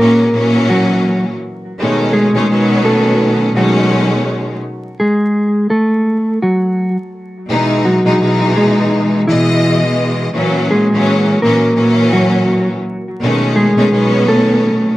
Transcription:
0.00 string section A#2 E3 F#3 C#4, clean electric guitar A#3 A#4
0.32 string section A#2 E3 F#3 C#4
0.70 clean electric guitar F#3 F#4
1.79 string section B2 D#3 G#3 A3 C#4
2.13 clean electric guitar G#3 G#4
2.33 string section B2 D#3 G#3 A3 C#4
2.49 string section B2 D#3 F#3 B3 C#4
2.85 clean electric guitar A3 A4
3.54 string section B2 D#3 G#3 A3 C#4, clean electric guitar F#3 F#4
5.00 clean electric guitar G#3 G#4
5.70 clean electric guitar A3 A4
6.43 clean electric guitar F#3 F#4
7.49 string section B2 E3 G#3 D#4
7.85 clean electric guitar F#3 F#4
8.04 string section B2 E3 G#3 D#4
8.20 string section B2 E3 G#3 D#4
8.56 clean electric guitar G#3 G#4
9.27 string section B2 E3 G#3 D#5, clean electric guitar E3 E4
10.33 string section A#2 E3 F#3 C#4
10.71 clean electric guitar G#3 G#4
10.91 string section A#2 E3 F#3 C#4
11.42 string section A#2 E3 F#3 C#4, clean electric guitar A#3 A#4
11.75 string section A#2 E3 F#3 C#4
12.13 clean electric guitar F#3 F#4
13.21 string section B2 D#3 G#3 A3 C#4
13.56 clean electric guitar G#3 G#4
13.75 string section B2 D#3 G#3 A3 C#4
13.91 string section B2 D#3 F#3 B3 C#4
14.28 clean electric guitar A3 A4

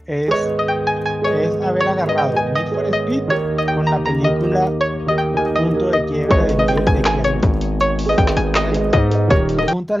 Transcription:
0.28 pipe organ G#2 D#3 B3 G#4, grand piano G#3 G#4 B4, synth pluck C#5
0.33 grand piano D#5
0.59 synth pluck D#5
0.68 synth pluck G5
0.87 synth pluck G#5
1.05 synth pluck G#5
1.22 grand piano G#3 G#4 B4, synth pluck C#5
1.26 grand piano D#5
1.81 synth pluck C#5
2.06 grand piano G#3 G#4 B4, synth pluck D#5
2.11 grand piano D#5
2.18 synth pluck G5
2.34 grand piano G#3 G#4 B4, synth pluck G#5
2.39 grand piano D#5
2.56 synth pluck D#5
2.72 grand piano G#3 G#4 B4
2.76 grand piano C#5
2.93 synth pluck D#5
3.28 pipe organ D#2 A#3 G4, grand piano D#3 D#4 G4, synth pluck C#5
3.33 grand piano A#4
3.59 synth pluck D#5
3.68 synth pluck G5
3.87 synth pluck A#5
4.06 synth pluck A#5
4.22 grand piano D#3 D#4 G4, synth pluck D#5
4.27 grand piano A#4
4.81 synth pluck C#5
5.06 grand piano D#3 D#4 G4, synth pluck D#5
5.11 grand piano A#4
5.18 synth pluck G5
5.34 grand piano D#3 D#4 G4, synth pluck G#5
5.38 grand piano A#4
5.55 synth pluck D#5
5.72 grand piano D#3 D#4 G4
5.77 grand piano A#4
5.93 synth pluck D#5
6.28 808-style bass G#1, grand piano G#3 G#4 B4, pipe organ G#3 B3 D#4, synth pluck C#5, kick, closed hi-hat
6.33 grand piano D#5
6.49 closed hi-hat
6.57 grand piano G#3 G#4 B4, synth pluck D#5
6.61 grand piano D#5
6.68 808-style bass G1, synth pluck G5, closed hi-hat
6.77 808-style bass G#1, cross-stick
6.87 808-style bass G#1, synth pluck G#5, kick, closed hi-hat
7.05 synth pluck G#5, cross-stick, snare, clap, closed hi-hat
7.24 synth pluck C#5, closed hi-hat
7.43 808-style bass G#1, kick, closed hi-hat
7.61 closed hi-hat
7.81 synth pluck C#5, closed hi-hat
7.99 open hi-hat
8.06 grand piano G#3 G#4 B4, synth pluck D#5
8.11 grand piano D#5
8.18 808-style bass G#1, synth pluck G5, kick, closed hi-hat
8.27 cross-stick, snare
8.37 808-style bass G#1, synth pluck G#5, closed hi-hat
8.55 synth pluck D#5, cross-stick, snare, clap, closed hi-hat
8.72 grand piano G#3 G#4 B4, closed hi-hat
8.76 grand piano D#5
8.93 808-style bass G#2, synth pluck D#5, kick, closed hi-hat
9.10 grand piano G#3 G#4 B4, closed hi-hat
9.15 grand piano D#5
9.28 808-style bass D#1, grand piano D#3 D#4 G4, pipe organ D#3 G4 A#4, synth pluck C#5, kick, closed hi-hat
9.32 grand piano A#4
9.49 closed hi-hat
9.56 grand piano D#3 D#4 G4, synth pluck D#5
9.61 grand piano A#4
9.68 synth pluck G5, closed hi-hat

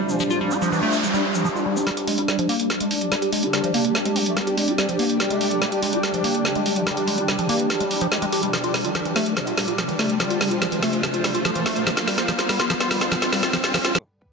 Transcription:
Already playing: acid bass G3, synth texture G3 D4, ambient pad F4 C5 F5
0.09 acid bass E3, shaker
0.20 acid bass F3, noise sweep, shaker
0.30 acid bass F4, shaker
0.41 acid bass G3
0.51 acid bass F4, shaker
0.62 acid bass F3, shaker
0.72 acid bass E3, shaker
0.82 acid bass A3
0.93 shaker
1.03 acid bass G3, shaker
1.14 acid bass G3, shaker
1.34 acid bass E3, shaker
1.45 acid bass F3, shaker
1.55 acid bass F4, shaker
1.66 acid bass G3
1.76 acid bass F4, shaker
1.87 acid bass G3, synth texture G3 D4, ambient pad G4, snare, closed hi-hat, riser
1.97 acid bass G4, closed hi-hat
2.07 acid bass G#3, open hi-hat
2.18 acid bass G4, ambient pad D5, closed hi-hat
2.28 acid bass G3, snare, closed hi-hat
2.39 acid bass F3, closed hi-hat
2.49 acid bass A#3, open hi-hat
2.60 closed hi-hat
2.70 acid bass G#3, snare, closed hi-hat
2.80 acid bass G#3, closed hi-hat
2.91 open hi-hat
3.01 acid bass F3, ambient pad G5, closed hi-hat
3.12 acid bass G3, snare, closed hi-hat
3.22 acid bass G4, closed hi-hat
3.33 acid bass G#3, open hi-hat
3.43 acid bass G4, closed hi-hat
3.53 acid bass G3, snare, closed hi-hat
3.64 acid bass F3, closed hi-hat
3.74 acid bass A#3, open hi-hat
3.85 closed hi-hat
3.95 acid bass G#3, snare, closed hi-hat
4.05 acid bass G#3, closed hi-hat
4.16 open hi-hat
4.26 acid bass F3, closed hi-hat
4.37 acid bass G3, snare, closed hi-hat
4.47 acid bass G4, closed hi-hat
4.57 acid bass G#3, open hi-hat
4.68 acid bass G4, closed hi-hat
4.78 acid bass G3, snare, closed hi-hat
4.89 acid bass F3, closed hi-hat
4.99 acid bass A#3, open hi-hat
5.10 closed hi-hat
5.20 acid bass G#3, snare, closed hi-hat
5.30 acid bass G#3, closed hi-hat
5.41 open hi-hat
5.51 acid bass F3, closed hi-hat
5.62 acid bass G3, snare, closed hi-hat
5.72 acid bass G4, closed hi-hat
5.82 acid bass G#3, open hi-hat
5.93 acid bass G4, closed hi-hat
6.03 acid bass G3, snare, closed hi-hat
6.14 acid bass F3, closed hi-hat
6.24 acid bass A#3, open hi-hat
6.35 closed hi-hat
6.45 acid bass G#3, snare, closed hi-hat
6.55 acid bass G#3, closed hi-hat
6.66 open hi-hat
6.76 acid bass F3, closed hi-hat
6.87 acid bass G3, snare, closed hi-hat
6.97 acid bass G4, closed hi-hat
7.08 acid bass G#3, open hi-hat
7.18 acid bass G4, closed hi-hat
7.28 acid bass G3, snare, closed hi-hat
7.39 acid bass F3, closed hi-hat
7.49 acid bass A#3, open hi-hat
7.60 closed hi-hat
7.70 acid bass G#3, snare, closed hi-hat
7.80 acid bass G#3, closed hi-hat
7.91 open hi-hat
8.01 acid bass F3, closed hi-hat
8.12 acid bass G#3, snare, closed hi-hat
8.22 acid bass G#3, closed hi-hat
8.32 acid bass G4, open hi-hat
8.43 acid bass G3, closed hi-hat
8.53 acid bass F3, ambient pad F4, snare, closed hi-hat
8.64 acid bass F4, closed hi-hat
8.74 acid bass G3, snare, open hi-hat
8.85 acid bass F4, ambient pad C5, closed hi-hat
8.95 acid bass F3, snare, closed hi-hat
9.05 acid bass E3, closed hi-hat
9.16 acid bass A3, snare, open hi-hat
9.26 closed hi-hat
9.37 acid bass F3, snare, closed hi-hat
9.47 acid bass F4, closed hi-hat
9.57 acid bass G3, snare, open hi-hat
9.68 acid bass F4, closed hi-hat
9.78 acid bass F3, ambient pad F5, snare, closed hi-hat
9.89 acid bass E3, closed hi-hat
9.99 acid bass A3, snare, open hi-hat
10.10 closed hi-hat
10.20 acid bass F3, snare, closed hi-hat
10.30 acid bass F4, closed hi-hat
10.41 acid bass G3, snare, open hi-hat
10.51 acid bass F4, closed hi-hat
10.62 acid bass F3, snare, closed hi-hat
10.72 acid bass E3, closed hi-hat
10.82 acid bass A3, snare, open hi-hat
10.93 closed hi-hat
11.03 acid bass F3, snare, closed hi-hat
11.14 acid bass F4, closed hi-hat
11.24 acid bass G3, snare, open hi-hat
11.35 acid bass F4, closed hi-hat
11.45 acid bass F3, snare, closed hi-hat
11.55 acid bass E3, closed hi-hat
11.66 acid bass A3, snare, open hi-hat
11.76 closed hi-hat
11.87 acid bass F3, snare, closed hi-hat
11.97 acid bass F4, snare, closed hi-hat
12.07 acid bass G3, snare, open hi-hat
12.18 acid bass F4, snare, closed hi-hat
12.28 acid bass F3, snare, closed hi-hat
12.39 acid bass F4, snare, closed hi-hat
12.49 acid bass G3, snare, open hi-hat
12.60 acid bass F4, snare, closed hi-hat
12.70 acid bass F3, snare, closed hi-hat
12.80 acid bass F4, snare, closed hi-hat
12.91 acid bass G3, snare, open hi-hat
13.01 acid bass F4, snare, closed hi-hat
13.12 acid bass F3, snare, closed hi-hat
13.22 acid bass F4, snare, closed hi-hat
13.32 acid bass G3, snare, open hi-hat
13.43 acid bass F4, snare
13.53 acid bass F3, snare, closed hi-hat
13.64 acid bass F4, snare, closed hi-hat
13.74 acid bass F3, snare, open hi-hat
13.85 acid bass F4, snare, closed hi-hat
13.95 acid bass F3, snare, closed hi-hat

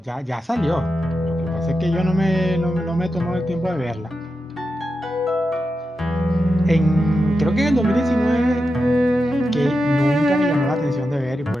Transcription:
0.55 harp E2
1.03 harp B2
1.46 harp E3
1.92 harp G#3
2.34 harp B3
2.76 harp G#3
3.20 harp B2
3.65 harp F#3
4.11 harp D4
4.56 harp F#4 A5
4.80 harp G#5
5.02 harp B4 F#5
5.27 harp E5
5.52 harp F#4 D5
5.99 harp E2, cello F#3
6.97 cello G#3
7.66 cello A3
7.84 harp F#3 G#3 E4
7.88 cello B3
8.75 harp B2, cello B3
9.31 cello C#4
9.40 cello B3
9.48 cello A3
9.55 cello B3
9.67 cello D4
10.53 harp F#3 B3 D4
11.45 harp A2, cello F#3

